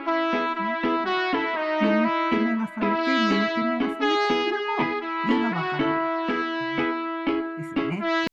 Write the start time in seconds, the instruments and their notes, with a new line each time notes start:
0.05 horn section E4
0.33 hollow-body jazz guitar B3 E4 G#4
0.55 horn section E4
0.83 hollow-body jazz guitar B3 E4 G#4
1.05 horn section F#4
1.33 hollow-body jazz guitar C#4 E4 A4, horn section E4
1.53 horn section D#4, muted hollow-body jazz guitar stroke
1.82 hollow-body jazz guitar C#4 E4 A4
2.04 horn section E4
2.32 hollow-body jazz guitar B3 E4 G#4
2.81 hollow-body jazz guitar B3 E4 G#4, horn section E4
3.30 hollow-body jazz guitar C#4 E4 G#4
3.80 hollow-body jazz guitar C#4 E4 G#4
4.00 horn section G#4
4.30 hollow-body jazz guitar B3 E4 G#4
4.51 horn section G#4
4.79 hollow-body jazz guitar B3 E4 G#4
5.01 horn section E4
5.29 hollow-body jazz guitar C#4 E4 A4
5.50 horn section F#4, muted hollow-body jazz guitar stroke
5.79 hollow-body jazz guitar C#4 E4 A4, horn section E4
6.28 hollow-body jazz guitar B3 E4 G#4
6.78 hollow-body jazz guitar B3 E4 G#4
7.27 hollow-body jazz guitar C#4 E4 G#4
7.76 hollow-body jazz guitar C#4 E4 G#4
8.00 horn section E4